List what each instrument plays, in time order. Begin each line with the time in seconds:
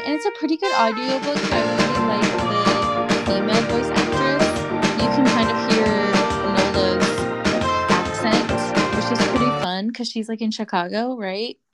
Already playing: trumpet A#4
0.63 trumpet C5
0.92 trumpet A4
1.08 snare
1.22 snare
1.35 snare
1.43 snare
1.51 fingered electric bass A#1, grand piano A#2 A#3 D4 F4 A4 C5, tonewheel organ F3 A#3 C4 D4 A4, kick, crash
1.78 fingered electric bass D2, horn section F4 A4 C5, snare, clap, closed hi-hat
1.95 fingered electric bass C2, grand piano A#3 D4 F4 A4 C5, kick, closed hi-hat
2.22 horn section A#4, snare, clap, closed hi-hat
2.31 grand piano A#3 D4 F4 A4 C5
2.38 fingered electric bass A#1, grand piano A#2, tonewheel organ F3 G#3 A#3 D4 G4, horn section F4 G#4 D5, kick, closed hi-hat
2.45 tonewheel organ G#4
2.65 grand piano A#3 D4 F4 G#4 D5, snare, clap, closed hi-hat
2.82 fingered electric bass G#1, kick, closed hi-hat
2.95 grand piano A#3 D4 F4 G#4 F5
3.10 fingered electric bass A1, horn section A#4, snare, clap, closed hi-hat
3.26 fingered electric bass A#1, grand piano A#2 A#3 D#4 F4 G4 D5, tonewheel organ D#3 G3 A#3 F4 D5, horn section D4 G4 A#4, kick, closed hi-hat
3.53 fingered electric bass D2, snare, clap, closed hi-hat
3.69 fingered electric bass D#2, grand piano A#3 D#4 F4 G4 A#4, kick, closed hi-hat
3.96 snare, clap, closed hi-hat
4.04 grand piano A#3 D#4 F4 G4 A#4
4.12 fingered electric bass D2, horn section D#4 G4 C5, kick, closed hi-hat
4.39 fingered electric bass F1, grand piano A#3 D#4 F4 G4 D#5, horn section D4 G4 A#4, snare, clap, closed hi-hat
4.56 fingered electric bass G1, kick, closed hi-hat
4.69 grand piano A#3 D#4 F4 G4 A4
4.83 snare, clap, closed hi-hat
4.98 fingered electric bass C2, grand piano C3 A#3 D4 E4 A4 C5, tonewheel organ E3 A#3 C4 D4 G#4, kick, closed hi-hat
5.05 tonewheel organ A#4
5.26 fingered electric bass A#1, horn section E4 G4 C5, snare, clap, closed hi-hat
5.41 fingered electric bass A1, grand piano A#3 D4 E4 A4 C5, kick, closed hi-hat
5.70 horn section A#4, snare, clap, closed hi-hat
5.77 grand piano A#3 D4 E4 A4 C5
5.86 fingered electric bass C2, horn section G4 A#4 D5, kick, closed hi-hat
6.12 grand piano A#3 D4 E4 A4 D5, snare, clap, closed hi-hat
6.30 fingered electric bass D#1, kick, closed hi-hat
6.43 grand piano A#3 D4 E4 A4 C5
6.57 fingered electric bass E1, horn section A#4, snare, clap, closed hi-hat
6.73 fingered electric bass F1, tonewheel organ F3 A#3 C4 D#4 A4, grand piano A#3 C4 D#4 F4 C5, horn section D#4 A#4, kick, closed hi-hat
6.79 tonewheel organ A#4
7.01 fingered electric bass A1, snare, clap, closed hi-hat
7.17 fingered electric bass A#1, grand piano A#3 C4 D#4 F4 G4, kick, closed hi-hat
7.45 kick, snare, clap, closed hi-hat
7.52 grand piano A#3 C4 D#4 F4 D#5
7.61 fingered electric bass F1, tonewheel organ F3 A3 C4 D#4 A4, horn section D#4 A4 C5, kick, closed hi-hat
7.88 fingered electric bass G1, grand piano A3 C4 D#4 F4 C5, horn section C4 A4, snare, clap, closed hi-hat
7.92 horn section D#4
8.05 fingered electric bass G#1, kick, closed hi-hat
8.18 grand piano A3 C4 D#4 F4 C5
8.32 fingered electric bass A1, snare, clap, closed hi-hat
8.48 fingered electric bass A#1, grand piano A#2 A#3 D4 F4 G4 C5, tonewheel organ F3 A#3 C4 D4 G4, kick, closed hi-hat
8.76 fingered electric bass G1, horn section F4 G4 C5, snare, clap, closed hi-hat
8.92 fingered electric bass A#1, grand piano A#3 D4 F4 G4 A4, kick, closed hi-hat
9.19 horn section A#4, snare, clap, closed hi-hat
9.28 grand piano A#3 D4 F4 G4 C5
9.35 fingered electric bass D2, grand piano D3, tonewheel organ F#3 A#3 C4 D4 A4, horn section F#4 A4 D5, kick, closed hi-hat